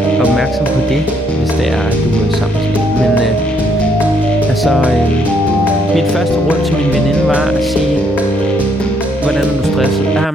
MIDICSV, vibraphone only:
0, 0, Header, 1, 2, 480
1, 0, Start_track
1, 0, Key_signature, -3, "minor"
1, 0, Tempo, 417537
1, 760, Time_signature, 4, 2, 24, 8
1, 11781, End_track
2, 0, Start_track
2, 0, Title_t, "Vibraphone"
2, 0, Program_c, 0, 11
2, 64, Note_on_c, 0, 75, 83
2, 299, Note_off_c, 0, 75, 0
2, 303, Note_on_c, 0, 79, 89
2, 440, Note_off_c, 0, 79, 0
2, 453, Note_on_c, 0, 73, 54
2, 527, Note_off_c, 0, 73, 0
2, 547, Note_on_c, 0, 74, 77
2, 1448, Note_off_c, 0, 74, 0
2, 3183, Note_on_c, 0, 79, 94
2, 3287, Note_off_c, 0, 79, 0
2, 3430, Note_on_c, 0, 75, 94
2, 4381, Note_on_c, 0, 77, 99
2, 4405, Note_off_c, 0, 75, 0
2, 4849, Note_on_c, 0, 74, 88
2, 4866, Note_off_c, 0, 77, 0
2, 5093, Note_off_c, 0, 74, 0
2, 5098, Note_on_c, 0, 75, 90
2, 5203, Note_off_c, 0, 75, 0
2, 5328, Note_on_c, 0, 77, 98
2, 5772, Note_off_c, 0, 77, 0
2, 6061, Note_on_c, 0, 79, 101
2, 6541, Note_on_c, 0, 74, 86
2, 6547, Note_off_c, 0, 79, 0
2, 6645, Note_off_c, 0, 74, 0
2, 6780, Note_on_c, 0, 71, 83
2, 7236, Note_off_c, 0, 71, 0
2, 7249, Note_on_c, 0, 71, 85
2, 7920, Note_off_c, 0, 71, 0
2, 7968, Note_on_c, 0, 74, 92
2, 8189, Note_off_c, 0, 74, 0
2, 8207, Note_on_c, 0, 72, 82
2, 9836, Note_off_c, 0, 72, 0
2, 10387, Note_on_c, 0, 72, 69
2, 11045, Note_off_c, 0, 72, 0
2, 11095, Note_on_c, 0, 70, 80
2, 11319, Note_off_c, 0, 70, 0
2, 11781, End_track
0, 0, End_of_file